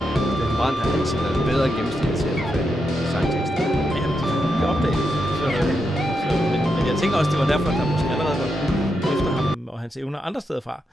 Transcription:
Already playing: picked electric bass D1, distorted electric guitar D2 A2 D3, tonewheel organ D4 A4 D5, lead electric guitar C6
0.14 picked electric bass C2, distorted electric guitar C3 G3, lead electric guitar D6, kick, crash
0.32 picked electric bass D1, distorted electric guitar D2 A2
0.48 tonewheel organ G4, lead electric guitar D6, crash
0.83 picked electric bass E1, distorted electric guitar E2 B2 E3, kick, snare, crash
1.18 crash
1.35 picked electric bass D1, distorted electric guitar D2 A2 D3, kick
1.51 crash
1.69 picked electric bass D1, distorted electric guitar D2 A2
1.86 crash
2.03 picked electric bass F1, distorted electric guitar F2 C3 F3, kick
2.20 kick, crash
2.37 picked electric bass D1, distorted electric guitar D2 A2
2.54 picked electric bass E1, distorted electric guitar E2 B2 E3, tonewheel organ E4 B4, kick, crash
2.88 crash
3.22 picked electric bass G1, distorted electric guitar G2 D3, tonewheel organ D4 A4, lead electric guitar G5, kick, crash
3.40 muted picked electric bass stroke, muted distorted electric guitar stroke
3.56 lead electric guitar G5, snare, crash
3.74 picked electric bass D1, distorted electric guitar D2 A2, kick
3.90 picked electric bass D1, distorted electric guitar D2 A2, lead electric guitar C6, crash
4.08 picked electric bass D1, distorted electric guitar D2 A2
4.24 lead electric guitar D6, snare
4.42 picked electric bass A1, distorted electric guitar A2 E3 A3
4.59 mid tom
4.76 floor tom
4.93 picked electric bass G1, distorted electric guitar G2 D3 G3, tonewheel organ G3, lead electric guitar D6, kick, splash, crash
5.28 crash
5.61 picked electric bass F2, distorted electric guitar F3 C4, kick, crash
5.79 picked electric bass G1, distorted electric guitar G2 D3
5.96 lead electric guitar G5, crash
6.29 picked electric bass A1, distorted electric guitar A2 E3 A3, lead electric guitar G5, kick, snare, crash
6.64 lead electric guitar C6, crash
6.80 picked electric bass G1, distorted electric guitar G2 D3 G3, kick, snare
6.98 crash
7.02 lead electric guitar D6
7.15 picked electric bass G1, distorted electric guitar G2 D3
7.32 crash
7.48 picked electric bass A#1, distorted electric guitar A#2 F3 A#3, kick
7.66 kick, crash
7.70 lead electric guitar A5
7.83 picked electric bass G1, distorted electric guitar G2 D3
7.99 picked electric bass A1, distorted electric guitar A2 E3 A3, tonewheel organ A3 E4 A4, kick, crash
8.34 crash
8.68 picked electric bass C2, distorted electric guitar C3 G3, tonewheel organ G3 D4, kick, crash
8.85 muted distorted electric guitar stroke, muted picked electric bass stroke
9.02 lead electric guitar C6, snare, crash
9.19 picked electric bass G1, distorted electric guitar G2 D3, kick
9.36 picked electric bass G1, distorted electric guitar G2 D3, lead electric guitar D6, crash

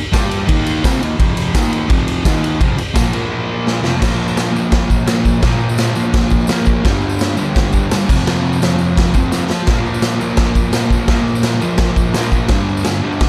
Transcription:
0.12 distorted electric guitar G3 D4 G4, kick, snare, ride, tambourine
0.31 ride
0.47 distorted electric guitar D#3 A#3 D#4, kick, ride
0.67 ride
0.84 distorted electric guitar C3 G3 C4, kick, snare, ride, tambourine
1.01 distorted electric guitar D#3 A#3, ride
1.19 distorted electric guitar F2 C3 F3, kick, ride
1.37 ride
1.55 distorted electric guitar D#3 A#3 D#4, kick, snare, ride, tambourine
1.73 ride
1.89 distorted electric guitar F2 C3 F3, kick, ride
2.08 ride
2.25 distorted electric guitar D#3 A#3 D#4, kick, snare, ride, tambourine
2.44 ride
2.59 distorted electric guitar F2 C3 F3, kick, ride
2.78 muted distorted electric guitar stroke, ride
2.94 distorted electric guitar A#2 F3 A#3, kick, snare, ride, tambourine
3.13 distorted electric guitar A#2 F3 A#3, ride
3.67 snare
3.83 distorted electric guitar F2 C3 F3, snare
4.01 distorted electric guitar A#2 F3 A#3, kick, snare, crash
4.12 tambourine
4.19 tambourine
4.28 tambourine
4.37 snare, tambourine, crash
4.53 distorted electric guitar A#2 F3 A#3, tambourine
4.65 tambourine
4.72 kick, snare, tambourine, crash
4.90 kick, tambourine
5.00 tambourine
5.06 distorted electric guitar A#2 F3 A#3, snare, tambourine, crash
5.25 kick, tambourine
5.42 distorted electric guitar A#2 F3 A#3, kick, snare, crash
5.51 tambourine
5.60 tambourine
5.69 tambourine
5.78 snare, tambourine, crash
5.87 tambourine
5.95 distorted electric guitar A#2 F3 A#3, tambourine
6.04 tambourine
6.13 kick, snare, tambourine, crash
6.30 kick, tambourine
6.40 tambourine
6.47 distorted electric guitar A#2, snare, tambourine, crash
6.51 distorted electric guitar F3 A#3
6.65 kick, tambourine
6.84 distorted electric guitar G2 D3, kick, snare, crash
6.88 distorted electric guitar G3, tambourine
7.01 tambourine
7.09 tambourine
7.19 snare, tambourine, crash
7.37 distorted electric guitar G2 D3 G3, tambourine
7.46 tambourine
7.54 kick, snare, tambourine, crash
7.72 kick, tambourine
7.83 tambourine
7.91 distorted electric guitar G2 D3 G3, snare, tambourine, crash
8.08 distorted electric guitar F2 C3 F3, kick, tambourine, crash
8.27 snare, tambourine, crash
8.36 tambourine
8.45 tambourine
8.53 tambourine
8.61 distorted electric guitar F2 C3 F3, snare, tambourine, crash
8.70 tambourine
8.78 tambourine
8.88 tambourine
8.97 kick, snare, tambourine, crash
9.05 tambourine
9.14 distorted electric guitar C3 F3, kick, tambourine
9.19 distorted electric guitar F2
9.24 tambourine
9.32 snare, tambourine
9.42 tambourine
9.50 snare, tambourine
9.61 tambourine
9.67 distorted electric guitar A#2 F3 A#3, kick, snare, crash
9.76 tambourine
9.86 tambourine
9.94 tambourine
10.02 snare, tambourine, crash
10.19 distorted electric guitar A#2 F3 A#3, tambourine
10.30 tambourine
10.37 kick, snare, tambourine, crash
10.55 kick, tambourine
10.65 tambourine
10.73 distorted electric guitar A#2 F3 A#3, snare, tambourine, crash
10.90 kick, tambourine
11.08 distorted electric guitar A#2 F3 A#3, kick, snare, crash
11.19 tambourine
11.28 tambourine
11.35 tambourine
11.43 snare, tambourine, crash
11.61 distorted electric guitar A#2 F3 A#3, tambourine
11.78 kick, snare, crash
11.96 kick, tambourine
12.14 distorted electric guitar A#2 F3 A#3, snare, tambourine, crash
12.32 kick, tambourine
12.48 distorted electric guitar G2 D3, kick, snare, crash
12.53 distorted electric guitar G3
12.60 tambourine
12.69 tambourine
12.77 tambourine
12.85 snare, tambourine, crash
13.03 distorted electric guitar D3 G3
13.07 distorted electric guitar G2
13.12 tambourine
13.20 kick, snare, tambourine, crash

